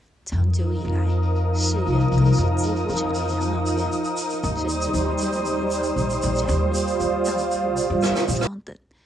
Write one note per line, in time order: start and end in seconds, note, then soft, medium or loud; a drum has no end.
0.30 0.77 F2 medium
0.30 4.39 F3 medium
0.30 6.45 D#4 medium
0.30 4.39 A#4 medium
0.30 8.47 D#6 medium
0.30 shaker medium
0.58 shaker medium
0.71 shaker soft
0.84 1.80 F2 medium
0.84 shaker soft
1.09 shaker medium
1.22 shaker soft
1.35 shaker soft
1.61 shaker medium
1.74 shaker soft
1.87 2.04 C2 medium
1.87 shaker soft
2.00 shaker soft
2.12 2.29 C2 medium
2.12 shaker medium
2.26 shaker soft
2.38 2.82 F2 medium
2.38 shaker soft
2.63 shaker medium
2.76 shaker soft
2.89 3.85 F2 medium
2.89 shaker soft
3.15 shaker medium
3.28 shaker soft
3.41 shaker medium
3.66 shaker medium
3.78 shaker soft
3.92 shaker medium
4.04 shaker soft
4.17 shaker medium
4.30 shaker soft
4.43 4.88 D#2 medium
4.43 8.47 G3 medium
4.43 8.47 C5 medium
4.43 shaker medium
4.69 shaker medium
4.81 shaker medium
4.94 5.90 D#2 medium
4.94 shaker medium
5.20 shaker medium
5.32 shaker soft
5.45 shaker medium
5.71 shaker medium
5.83 shaker soft
5.96 6.13 A#1 medium
5.96 shaker medium
6.10 shaker soft
6.22 6.40 A#1 medium
6.22 shaker medium
6.35 shaker soft
6.48 6.93 D#2 medium
6.48 8.47 F4 medium
6.48 shaker medium
6.75 shaker medium
6.87 shaker soft
7.00 7.77 D#2 medium
7.00 shaker medium
7.25 shaker medium
7.38 shaker soft
7.51 shaker medium
7.77 7.91 A#1 medium
7.77 shaker medium
7.90 7.98 G2 medium
8.02 cross-stick medium
8.02 shaker soft
8.15 cross-stick medium
8.15 shaker soft
8.28 8.45 A#1 medium
8.28 shaker medium
8.41 cross-stick medium
8.41 shaker soft